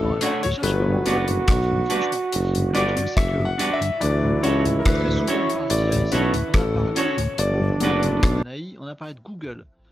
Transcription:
Already playing: A1 E4 A4
0.02 D2 A2
0.21 A3 C#4 D4 F#4 C#5, closed hi-hat
0.43 D2 A2 C#5, muted clean electric guitar stroke, closed hi-hat
0.62 G1 F#3 A3 B3 F#4 B4, closed hi-hat
0.87 G2 D3
1.06 F#1 G3 B3 D4 F#4 B4 D5, closed hi-hat
1.28 G2 D3, closed hi-hat
1.48 B1, kick, cross-stick, closed hi-hat
1.71 G2 D3
1.90 G3 B3 D4 F#4 B4 D5, closed hi-hat
2.12 closed hi-hat
2.32 F#1, closed hi-hat
2.55 G2 D3, closed hi-hat
2.74 G1 G3 B3 D4 F#4 B4 D5, closed hi-hat
2.96 G2 D3, muted clean electric guitar stroke, closed hi-hat
3.17 F#1 E5, kick, cross-stick, closed hi-hat
3.39 G2 D3
3.45 F#5
3.58 G3 B3 D4 F#4 B4 D5, closed hi-hat
3.73 E5
3.80 G2 D3, muted clean electric guitar stroke, closed hi-hat
4.00 D2 E3 F#3 D4 E4 D5, closed hi-hat
4.23 D2 A2
4.42 C#2 C#4 D4 F#4 A4 C#5, closed hi-hat
4.65 D2 A2, closed hi-hat
4.79 A#4
4.85 D2 B4, kick, cross-stick, closed hi-hat
5.07 D2 A2
5.27 C#4 D4 F#4 A4 C#5, closed hi-hat
5.50 closed hi-hat
5.70 A1 D5, closed hi-hat
5.92 D2 A2, closed hi-hat
6.11 B1 C#4 D4 F#4 A4 B4 C#5, closed hi-hat
6.33 D2 A2, muted clean electric guitar stroke, closed hi-hat
6.54 A1 A4, kick, cross-stick, closed hi-hat
6.75 D2 A2
6.95 C#4 D4 F#4 A4 C#5, closed hi-hat
7.17 D2 A2, muted clean electric guitar stroke, closed hi-hat
7.38 G1 D4 D5, closed hi-hat
7.60 G2 D3
7.80 F#1 F#3 G3 A3 B3 D4 F#4 B4, closed hi-hat
7.85 D5
8.03 G2 D3, closed hi-hat
8.23 B1, kick, cross-stick, closed hi-hat

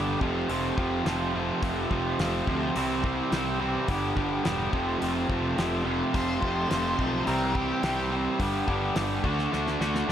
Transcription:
Already playing: G1 G2 D3 G3 B3 D4 G4
0.19 F1 F2 C3 F3 A3 C4 F4, kick
0.48 F1 F2 C3 F3 A3 C4 F4, open hi-hat
0.76 F1 F2 C3 F3 A3 C4 F4, kick
1.04 F1 F2 C3 F3 A3 C4 F4, snare, open hi-hat
1.32 F2 C3 F3 A3 C4 F4
1.61 F1 F2 C3 F3 A3 C4 F4, kick, open hi-hat
1.90 F1 F2 C3 F3 A3 C4 F4, kick
2.19 F1 F2 C3 F3 A3 C4 F4, snare, open hi-hat
2.47 D2 F2 C3 F3 A3 C4 F4, kick
2.75 C2 C3 E3 G3 C4 E4, open hi-hat
3.03 C3 E3 G3 C4 E4, kick
3.31 C2 C3 E3 G3 C4 E4, snare, open hi-hat
3.59 C3 E3 G3 C4 E4
3.87 G1 G2 D3 G3 B3 D4 G4, kick, open hi-hat
4.16 G1 G2 D3 G3 B3 D4 G4, kick
4.43 E1 G2 D3 G3 B3 D4 G4, snare, open hi-hat
4.72 F1 F2 C3 F3 A3 C4 F4, kick
5.01 F1 F2 C3 F3 A3 C4 F4, open hi-hat
5.29 F1 F2 C3 F3 A3 C4 F4, kick
5.57 F1 F2 C3 F3 A3 C4 F4, snare, open hi-hat
5.85 F2 C3 F3 A3 C4 F4
6.13 F1 F2 C3 F3 A3 C4 F4 C5, kick, open hi-hat
6.41 F1 F2 C3 F3 A3 C4 F4, kick
6.69 F1 F2 C3 F3 A3 C4 F4, snare, open hi-hat
6.98 B1 F2 C3 F3 A3 C4 F4, kick
7.26 C2 C3 E3 G3 C4 E4 A#4, open hi-hat
7.54 C3 E3 G3 C4 E4 G4, kick
7.82 C2 C3 E3 G3 C4 E4 G4, snare, open hi-hat
8.11 C3 E3 G3 C4 E4
8.39 G1 G2 D3 G3 B3 D4 G4, kick, open hi-hat
8.67 G1 G2 D3 G3 B3 D4 G4, kick
8.94 G1 G2 D3 G3 B3 D4 G4, snare, open hi-hat
9.23 D2 D3 A3 D4 F#4, kick
9.39 snare
9.51 D2 D3 A3 D4 F#4, snare
9.67 snare
9.80 D2 D3 A3 D4 F#4, snare
9.95 snare
10.08 D3 A3

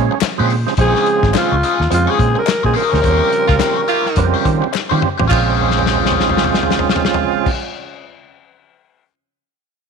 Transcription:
Already playing: C#3 F3 G#3 C#4
0.11 muted overdriven electric guitar stroke
0.21 muted fingered electric bass stroke, muted overdriven electric guitar stroke, snare, clap, closed hi-hat
0.38 A#2 C#3 F3 G#3 C4 C#4 G#4 C5
0.50 muted overdriven electric guitar stroke, open hi-hat
0.66 C#3 F3 G#3 C4, muted overdriven electric guitar stroke, snare
0.77 A#1 C#3 F3 G#3 C4 C#4 G#4 C5, kick, closed hi-hat
0.81 G#4
0.95 snare
1.06 closed hi-hat
1.23 G#1, muted overdriven electric guitar stroke, kick, snare
1.34 C#4 F4 G#4 C5, snare, clap, closed hi-hat
1.52 C#2, muted overdriven electric guitar stroke
1.63 C#4 G#4 C5, closed hi-hat
1.80 D#2, muted overdriven electric guitar stroke, snare
1.90 F2 C3 F3 G#3 C4 F4, muted overdriven electric guitar stroke, closed hi-hat
1.97 C#3
2.07 C#4 G#4 C#5
2.19 A#2, muted overdriven electric guitar stroke, kick, closed hi-hat
2.35 A#4, muted overdriven electric guitar stroke
2.46 muted overdriven electric guitar stroke, snare, clap, closed hi-hat
2.63 A#2 C#3 F3 G#3 C4 G#4, muted overdriven electric guitar stroke, kick
2.74 C#4 G#4 A#4 C5, open hi-hat
2.91 D2 C#3 F3 G#3 C4, muted overdriven electric guitar stroke, snare
3.02 D#2 C#3 F3 F#3 C4 C#4 G4 C5, kick, closed hi-hat
3.12 G3
3.32 closed hi-hat
3.48 C#2 F4, muted overdriven electric guitar stroke, kick, snare
3.59 C#4 G4 C5, snare, clap, closed hi-hat
3.77 muted overdriven electric guitar stroke
3.88 C#4 F4 G4 C5, closed hi-hat
4.06 muted overdriven electric guitar stroke, snare
4.16 F2 C#3 F3 G3 B3, muted overdriven electric guitar stroke, kick, closed hi-hat
4.24 C4
4.34 C#4 G4 C5
4.45 D#3, muted overdriven electric guitar stroke, kick, closed hi-hat
4.62 muted overdriven electric guitar stroke
4.73 muted overdriven electric guitar stroke, snare, clap
4.89 C#3 D#3 F3 G3 C4 C#4 G4 C5, high tom
5.00 muted overdriven electric guitar stroke, mid tom
5.18 A1 C#3 F3 G3 C4, muted overdriven electric guitar stroke, floor tom
5.28 A#1 C#3 F3 G#3 C4 C#4 F4 G#4, kick, clap, crash
5.33 C5
5.60 floor tom
5.71 snare
5.79 floor tom
5.86 snare
5.95 floor tom
6.05 snare
6.12 floor tom
6.20 snare
6.29 floor tom
6.37 snare
6.44 floor tom
6.54 snare
6.63 floor tom
6.71 snare
6.79 floor tom
6.89 snare
6.96 floor tom
7.05 snare
7.14 floor tom
7.46 kick, crash

